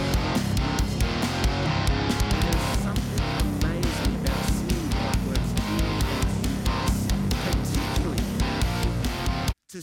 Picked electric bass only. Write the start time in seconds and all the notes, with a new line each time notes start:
Already playing: F#1
0.14 F1
0.35 C1
0.57 C1
0.79 C1
1.01 D#1
1.22 F1
1.44 F#1
1.67 C1
1.87 C#1
2.31 C1
2.53 C1
2.74 C1
2.96 C1
3.18 C1
3.40 C1
3.61 G1
3.83 C1
4.05 C1
4.26 C1
4.48 C1
4.71 C1
5.13 A#1
5.57 G#1
5.80 G#1
6.01 C1
6.22 C1
6.44 C1
6.66 C1
6.88 C1
7.09 G1
7.53 C1
7.75 C1
7.96 C1
8.18 C1
8.61 A#1
9.05 F1
9.27 C#1
9.48 C1